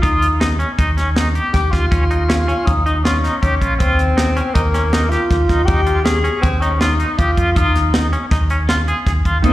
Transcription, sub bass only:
0.04 0.64 D#2 loud
0.79 1.40 D#2 medium
1.54 1.69 D#2 loud
1.73 1.88 D#2 medium
1.92 2.53 D#2 medium
2.68 3.28 D#2 medium
3.43 3.58 D#2 medium
3.62 3.82 A#1 medium
3.81 4.41 D#2 medium
4.56 5.16 D#2 loud
5.31 5.46 D#2 loud
5.49 5.65 D#2 medium
5.68 6.29 D#2 medium
6.44 7.04 D#2 medium
7.19 7.34 D#2 medium
7.38 7.58 F2 medium
7.56 8.17 D#2 medium
8.32 8.92 D#2 medium
9.06 9.22 D#2 loud
9.25 9.41 D#2 medium
9.44 9.52 D#2 medium

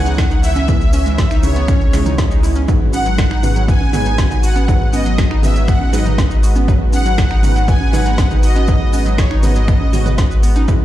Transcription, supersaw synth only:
0.00 0.45 F#5 loud
0.43 1.17 E5 loud
1.18 1.44 E5 medium
1.43 2.39 C#5 medium
2.94 3.64 F#5 loud
3.69 3.92 G#5 loud
3.94 4.45 G#5 loud
4.44 4.95 F#5 loud
4.94 5.45 D#5 loud
5.43 5.69 E5 medium
5.68 5.94 F#5 loud
5.93 6.40 D#5 medium
6.93 7.71 F#5 loud
7.68 7.94 G#5 loud
7.93 8.40 F#5 loud
8.43 9.20 D#5 loud
9.18 9.29 C#5 medium
9.43 10.39 D#5 medium

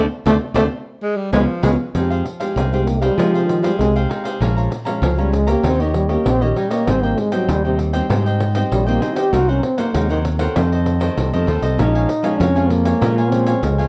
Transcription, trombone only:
0.27 0.34 A3 loud
0.56 0.64 A3 loud
1.33 1.41 G#3 medium
1.63 1.71 G#3 medium
2.72 2.87 C4 medium
2.86 3.02 A#3 medium
3.01 3.18 G3 medium
3.16 3.35 G#3 medium
3.33 3.48 C3 medium
3.47 3.62 D#3 medium
3.61 3.78 G3 medium
3.79 3.98 G#3 medium
5.03 5.21 F3 medium
5.19 5.35 G3 medium
5.34 5.51 G#3 medium
5.49 5.68 A#3 medium
5.66 5.83 C4 medium
5.82 5.97 D#3 medium
5.95 6.13 G3 medium
6.11 6.29 A#3 medium
6.27 6.45 C4 medium
6.43 6.58 D#3 medium
6.57 6.73 G3 medium
6.72 6.90 A#3 medium
6.88 7.06 C4 medium
7.04 7.20 A#3 medium
7.18 7.35 G#3 medium
7.34 7.52 F#3 medium
7.50 7.65 G3 medium
7.66 7.75 C3 medium
8.73 8.90 G3 medium
8.89 9.04 A#3 medium
9.03 9.18 D#4 medium
9.17 9.36 G4 loud
9.34 9.51 F#4 medium
9.49 9.65 C#4 medium
9.63 9.80 C4 medium
9.78 9.96 A#3 medium
9.95 10.10 G#3 medium
10.10 10.19 D#3 medium
11.79 12.42 D#4 medium
12.41 12.72 C#4 medium
12.70 13.32 A#3 medium
13.31 13.65 C4 medium
13.64 13.88 G#3 medium

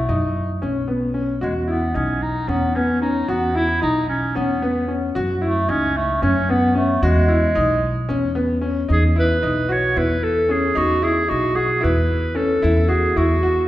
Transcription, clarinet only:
0.00 0.63 A3 medium
1.42 1.54 G#3 medium
1.68 1.97 B3 medium
1.96 2.24 C#4 medium
2.22 2.50 D#4 medium
2.48 2.77 B3 medium
2.76 3.01 C#4 medium
3.01 3.30 D#4 medium
3.29 3.57 B3 medium
3.56 3.82 E4 medium
3.82 4.07 D#4 medium
4.09 4.37 C#4 medium
4.36 4.96 B3 medium
5.43 5.71 A3 medium
5.70 5.99 C#4 medium
5.97 6.25 A3 medium
6.23 6.52 C#4 medium
6.50 6.75 B3 medium
6.76 7.04 A3 medium
7.03 8.09 G#3 medium
8.92 9.04 G#4 medium
9.19 9.74 B4 medium
9.72 9.99 C#5 medium
9.98 10.25 B4 medium
10.23 10.53 A4 medium
10.51 10.79 G#4 medium
10.77 11.05 F#4 medium
11.04 11.31 G#4 medium
11.29 11.57 F#4 medium
11.56 11.85 G#4 medium
11.84 12.38 B4 medium
12.36 12.91 A4 medium
12.89 13.18 G#4 medium
13.17 13.68 F#4 medium

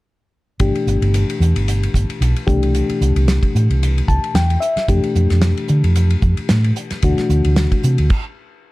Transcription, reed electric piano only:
0.60 2.44 B2 soft
0.60 2.44 E3 soft
0.60 2.44 A3 soft
0.60 2.44 D4 soft
0.60 2.44 G4 medium
2.47 4.58 B2 medium
2.47 4.57 E3 medium
2.47 4.58 A3 medium
2.47 4.58 D4 medium
2.47 4.57 G4 medium
4.08 4.33 A5 medium
4.35 4.60 G5 medium
4.60 4.86 E5 medium
4.88 6.99 B2 medium
4.88 6.99 E3 soft
4.88 6.99 A3 soft
4.88 6.99 D4 soft
4.88 6.99 G4 medium
7.04 8.09 B2 soft
7.04 8.09 E3 soft
7.04 8.09 A3 medium
7.04 8.09 D4 soft
7.04 8.09 F#4 medium

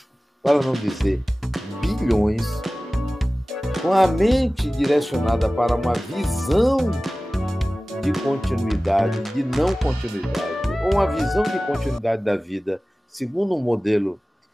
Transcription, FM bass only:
1.01 1.21 B1 loud
1.43 1.52 B1 loud
1.83 2.04 A1 medium
2.11 2.31 D2 medium
2.38 2.59 A1 medium
2.93 3.14 A#1 loud
3.21 3.42 B1 loud
3.63 3.73 B1 medium
4.04 4.24 A1 medium
4.31 4.52 D2 medium
4.59 4.79 A1 loud
5.14 5.55 E2 loud
5.83 5.93 E2 medium
6.24 6.44 E2 medium
6.51 6.72 D2 medium
6.79 6.99 E2 medium
7.34 7.75 F#2 loud
8.03 8.13 F#2 medium
8.44 8.64 F#2 medium
8.71 8.92 E2 loud
8.99 9.19 A2 loud
9.54 9.74 A#1 loud
9.81 10.02 B1 loud
10.23 10.33 B1 loud
10.64 10.85 A1 loud
10.92 11.12 D2 medium
11.19 11.40 A1 loud
11.74 11.95 A#1 loud

